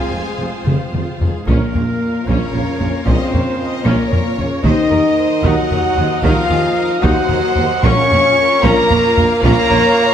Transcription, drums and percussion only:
0.67 taiko mid
0.95 taiko mid
1.21 taiko low
1.48 taiko
1.75 taiko low
2.29 taiko
2.55 taiko low
2.81 taiko low
3.08 taiko
3.34 taiko low
3.87 taiko
4.13 taiko low
4.39 taiko low
4.64 taiko
4.92 taiko low
5.44 taiko
5.72 taiko low
5.98 taiko low
6.24 taiko
6.50 taiko low
7.03 taiko
7.29 taiko low
7.56 taiko low
7.83 taiko
8.11 taiko low
8.63 taiko
8.90 taiko low
9.17 taiko low
9.43 taiko
9.70 taiko low

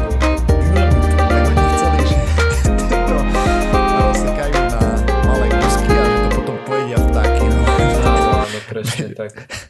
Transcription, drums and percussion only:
0.10 shaker
0.22 cross-stick, clap, shaker
0.37 shaker
0.49 kick, shaker
0.65 shaker
0.76 cross-stick, shaker
0.91 kick, shaker
1.02 shaker
1.18 cross-stick, shaker
1.30 cross-stick, shaker
1.45 shaker
1.57 kick, shaker
1.72 shaker
1.84 shaker
1.99 cross-stick, shaker
2.11 kick, shaker
2.27 shaker
2.38 cross-stick, clap, shaker
2.53 shaker
2.65 kick, shaker
2.81 shaker
2.92 cross-stick, shaker
3.07 shaker
3.18 shaker
3.35 cross-stick, shaker
3.46 kick, cross-stick, shaker
3.61 shaker
3.73 kick, shaker
3.88 shaker
4.00 kick, shaker
4.15 cross-stick, shaker
4.27 shaker
4.43 shaker
4.54 cross-stick, clap, shaker
4.69 shaker
4.81 kick, shaker
4.97 shaker
5.08 cross-stick, shaker
5.23 kick, shaker
5.34 shaker
5.51 cross-stick, shaker
5.62 cross-stick, clap, shaker
5.77 shaker
5.89 kick, shaker
6.04 shaker
6.17 shaker
6.31 cross-stick, shaker
6.97 kick, shaker
7.13 shaker
7.24 cross-stick, shaker
7.39 shaker
7.51 shaker
7.67 cross-stick, shaker
7.78 kick, cross-stick, shaker
7.94 shaker
8.05 kick, shaker
8.20 shaker
8.32 kick, shaker

